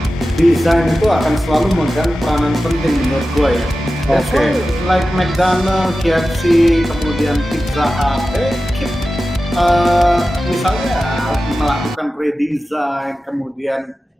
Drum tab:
CC |----------------|----------------|----------------|----------------|
RD |x---x---x---x---|x---x---x---x---|x---x---x---x---|x---x-----------|
SD |--o---o---o---o-|--o---o---o---o-|--o---o---o---o-|--o---o-o-------|
T2 |----------------|----------------|----------------|------------o---|
FT |----------------|----------------|----------------|--------------o-|
BD |o--oo---o--oo---|o--oo---o--oo---|o--oo---o--oo---|o--oo---o---o---|

CC |x---------------|----------------|----------------|----------------|
RD |----x---x---x---|x---x---x---x---|x---x---x---x---|x---x---x---x---|
SD |--o---o---o---o-|--o---o---o---o-|--o---o---o---o-|--o---o---o---o-|
T2 |----------------|----------------|----------------|----------------|
FT |----------------|----------------|----------------|----------------|
BD |o--oo---o--oo---|o--oo---o--oo---|o--oo---o--oo---|o--oo---o--oo---|

CC |x---------------|
RD |x---x---x---x---|
SD |--o---o---o---o-|
T2 |----------------|
FT |----------------|
BD |o--oo---o--oo---|